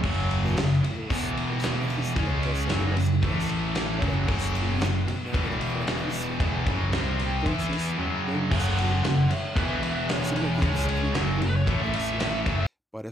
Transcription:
<<
  \new Staff \with { instrumentName = "Lead electric guitar" } { \time 4/4 \key fis \minor \tempo 4 = 114 r1 | r1 | r1 | r1 |
<a' fis''>8 <a' fis''>8 <a' fis''>8 <cis'' e''>8 <b' e''>8 <b' e''>8 <e' cis''>8 <e' cis''>8 | <e' cis''>8 cis''8 r8 b'16 cis''8 e''16 e''4. | }
  \new Staff \with { instrumentName = "Distorted electric guitar" } { \clef bass \time 4/4 \key fis \minor <fis, cis fis>4 <fis, cis>8 r8 <e, b, e>2 | <cis gis cis'>4 <fis, cis fis>8 <fis, cis>8 <a, e a>4. <fis, cis fis>8 | <fis, cis fis>4 <fis, cis>8 r8 <e, b, e>2 | <e, b, e>8 <fis, cis fis>8 <c g c'>4 <e b e'>4 <fis, cis fis>4 |
<fis, cis fis>4 <fis, cis>8 r8 <e, b, e>2 | <cis gis cis'>4 <fis, cis fis>8 <fis, cis>8 <a, e a>4. <fis, cis fis>8 | }
  \new Staff \with { instrumentName = "Distorted electric guitar" } { \clef bass \time 4/4 \key fis \minor <fis, cis fis>4 <fis, cis>8 r8 <e, b, e>2 | <cis gis cis'>4 <fis, cis fis>8 <fis, cis>8 <a, e a>4. <fis, cis fis>8 | <fis, cis fis>4 <fis, cis>8 r8 <e, b, e>2 | <e, b, e>8 <fis, cis fis>8 <c g c'>4 <e b e'>4 <fis, cis fis>4 |
<fis, cis fis>4 <fis, cis>8 r8 <e, b, e>2 | <cis gis cis'>4 <fis, cis fis>8 <fis, cis>8 <a, e a>4. <fis, cis fis>8 | }
  \new Staff \with { instrumentName = "Picked electric bass" } { \clef bass \time 4/4 \key fis \minor fis,,4 fis,,8 r8 e,,2 | cis,4 fis,,8 fis,,8 a,,4. fis,,8 | fis,,4 fis,,8 r8 e,,2 | e,,8 fis,,8 c,4 e,4 r4 |
fis,,4 fis,,8 r8 e,,2 | cis,4 fis,,8 fis,,8 a,,4. fis,,8 | }
  \new DrumStaff \with { instrumentName = "Drums" } \drummode { \time 4/4 <cymc bd>8 cymr8 <cymr sn>8 cymr8 <bd cymr>8 cymr8 <cymr sn>8 cymr8 | <bd cymr>8 cymr8 <cymr sn>8 cymr8 <bd cymr>8 cymr8 <cymr sn>8 <bd cymr>8 | <cymc bd>8 cymr8 <cymr sn>8 cymr8 <bd cymr>8 cymr8 <cymr sn>8 cymr8 | <bd cymr>8 <bd cymr>8 <cymr sn>8 cymr8 <bd cymr>8 cymr8 r4 |
<cymc bd>8 cymr8 <cymr sn>8 cymr8 <bd cymr>8 cymr8 <cymr sn>8 cymr8 | <bd cymr>8 cymr8 <cymr sn>8 cymr8 <bd cymr>8 cymr8 <cymr sn>8 <bd cymr>8 | }
>>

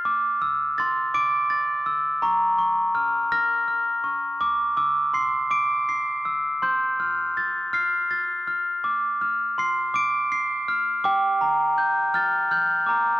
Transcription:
\new Staff \with { instrumentName = "Glockenspiel" } { \time 6/8 \key d \minor \tempo 4. = 55 << { r8 e'''8 a'''8 d''''8 a'''8 e'''8 | bes''8 des'''8 f'''8 bes'''8 f'''8 des'''8 | d'''8 e'''8 c''''8 d''''8 c''''8 e'''8 | c'''8 f'''8 a'''8 c''''8 a'''8 f'''8 |
d'''8 f'''8 c''''8 d''''8 c''''8 f'''8 | g''8 bes''8 g'''8 a'''8 g'''8 bes''8 | } \\ { d'''4 c'''8 d'''4 r8 | des'''4. f'''8 r4 | r8 d'''8 c'''8 d'''4 r8 | g'''4. f'''4 r8 |
r4 c'''8 d'''4 r8 | d'''4. f'''8 f'''8 d'''8 | } >> }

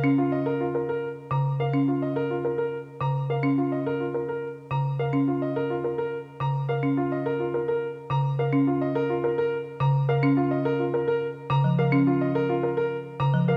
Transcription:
<<
  \new Staff \with { instrumentName = "Grand piano" } { \time 3/4 \key bes \phrygian \tempo 4 = 106 r8 ees''16 bes'16 r8 bes'16 r8 bes''16 r16 f''16 | r8 ees''16 bes'16 r8 bes'16 r8 bes''16 r16 f''16 | r8 ees''16 bes'16 r8 bes'16 r8 bes''16 r16 f''16 | r8 ees''16 bes'16 r8 bes'16 r8 bes''16 r16 f''16 |
r8 ees''16 bes'16 r8 bes'16 r8 bes''16 r16 f''16 | r8 ees''16 bes'16 r8 bes'16 r8 bes''16 r16 f''16 | r8 ees''16 bes'16 r8 bes'16 r8 bes''16 r16 f''16 | r8 ees''16 bes'16 r8 bes'16 r8 bes''16 r16 f''16 | }
  \new Staff \with { instrumentName = "Grand piano" } { \time 3/4 \key bes \phrygian r16 f'16 r8 f'16 bes'16 r4 r16 bes'16 | r16 f'16 r8 f'16 bes'16 r4 r16 bes'16 | r16 f'16 r8 f'16 bes'16 r4 r16 bes'16 | r16 f'16 r8 f'16 bes'16 r4 r16 bes'16 |
r16 f'16 r8 f'16 bes'16 r4 r16 bes'16 | r16 f'16 r8 f'16 bes'16 r4 r16 bes'16 | r16 f'16 r8 f'16 bes'16 r4 r16 bes'16 | r16 f'16 r8 f'16 bes'16 r4 r16 bes'16 | }
  \new Staff \with { instrumentName = "Marimba" } { \clef bass \time 3/4 \key bes \phrygian des'16 r2 des16 r8 | des'16 r2 des16 r8 | des'16 r2 des16 r8 | des'16 r2 des16 r8 |
des'16 r2 des16 r8 | des'16 r2 des16 r8 | des'16 r2 des16 f16 r16 | des'16 r2 des16 f16 r16 | }
>>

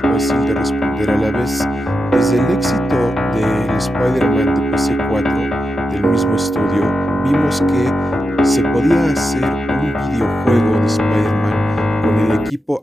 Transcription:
<<
  \new Staff \with { instrumentName = "Synth keys" } { \time 4/4 \key des \major \tempo 4 = 115 <des' f' aes'>1 | <des' ges' ces''>1 | <des' f' aes'>2.~ <des' f' aes'>8 <des' ges' bes'>8~ | <des' ges' bes'>2~ <des' ges' bes'>8 <des' ges' bes'>4. |
<des' f' aes'>1 | <bes ees' aes'>2. <bes ees' aes'>4 | }
  \new Staff \with { instrumentName = "Grand piano" } { \clef bass \time 4/4 \key des \major des,8 des,8 des,8 des,8 des,8 des,8 des,8 aes,,8 | ces,8 ces,8 ces,8 ces,8 ces,8 ces,8 ces,8 ces,8 | des,8 des,8 des,8 des,8 des,8 des,8 des,8 ges,,8~ | ges,,8 ges,,8 ges,,8 ges,,8 ges,,8 ges,,8 ges,,8 c,8 |
des,8 des,8 des,8 des,8 des,8 des,8 des,8 ges,,8 | aes,,8 aes,,8 aes,,8 aes,,8 aes,,8 aes,,8 aes,,8 c,8 | }
>>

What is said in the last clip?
fácil de responder a la vez. Desde el éxito del Spider-Man de PC4 del mismo estudio, vimos que se podía hacer un videojuego de Spider-Man con el equipo